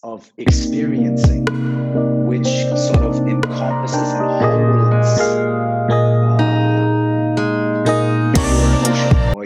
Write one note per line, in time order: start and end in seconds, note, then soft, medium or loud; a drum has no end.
0.46 1.13 C3 medium
0.46 4.41 C3 medium
0.46 1.14 A#3 medium
0.46 1.14 D#4 medium
0.46 kick loud
0.97 3.43 A#3 medium
1.22 1.86 C3 medium
1.22 1.87 A#3 medium
1.22 1.87 D#4 medium
1.22 kick medium
1.26 1.88 D5 medium
1.47 cross-stick loud
1.94 2.82 C3 medium
1.94 2.82 A#3 medium
1.94 2.83 D#4 medium
1.94 2.83 D5 medium
2.45 2.71 C4 medium
2.71 3.91 D4 medium
2.92 4.23 C3 medium
2.92 4.24 A#3 medium
2.92 3.02 D4 medium
2.92 kick medium
2.96 3.45 D5 medium
3.02 4.28 D#4 medium
3.43 4.91 A#3 medium
3.43 3.69 D#5 soft
3.43 3.69 C6 medium
3.43 cross-stick loud
3.70 3.92 D5 medium
3.70 3.92 A#5 medium
3.92 4.52 D4 medium
3.92 4.19 A#4 medium
3.92 4.18 G5 medium
4.20 4.67 G4 medium
4.20 4.43 D#5 medium
4.40 5.06 A#2 medium
4.40 8.35 A#2 medium
4.40 5.07 A#3 medium
4.40 5.08 G#4 medium
4.44 5.08 D#5 loud
4.91 7.36 G#3 medium
5.16 5.80 A#2 medium
5.16 5.81 A#3 medium
5.16 5.81 G#4 medium
5.16 5.82 F5 medium
5.88 7.62 A#2 medium
5.88 7.63 A#3 medium
5.88 7.63 G#4 medium
5.88 7.64 D#5 medium
6.39 7.86 D#4 medium
7.37 8.46 G#3 medium
7.85 8.29 A#2 medium
7.85 8.30 A#3 medium
7.85 8.36 D#4 medium
7.85 8.30 G#4 medium
7.85 8.31 D#5 medium
8.34 8.73 C2 loud
8.34 9.34 C3 loud
8.34 9.34 C3 medium
8.34 9.34 A#3 medium
8.34 9.34 C4 medium
8.34 9.33 D4 medium
8.34 9.34 D#4 medium
8.34 9.34 C5 medium
8.34 8.44 C#5 medium
8.34 9.34 D5 medium
8.34 9.34 A#5 medium
8.34 kick medium
8.34 closed hi-hat medium
8.34 crash medium
8.44 9.34 D5 loud
8.85 9.34 A#3 medium
8.85 closed hi-hat medium
9.11 9.34 A#1 medium
9.11 kick medium